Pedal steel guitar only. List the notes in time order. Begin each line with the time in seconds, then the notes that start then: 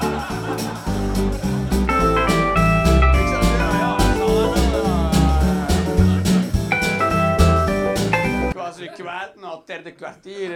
1.89 C4 A4
2.17 E4 C5
2.27 G4 D5
2.56 G4 E5
3.02 G4 E5
3.14 F4 D5
3.60 D4 B4
6.72 B4 G5
7.00 G4 E5
7.11 G4 E5
7.39 G4 E5
7.68 G4 D5
8.13 C5 A5
8.24 B4 G5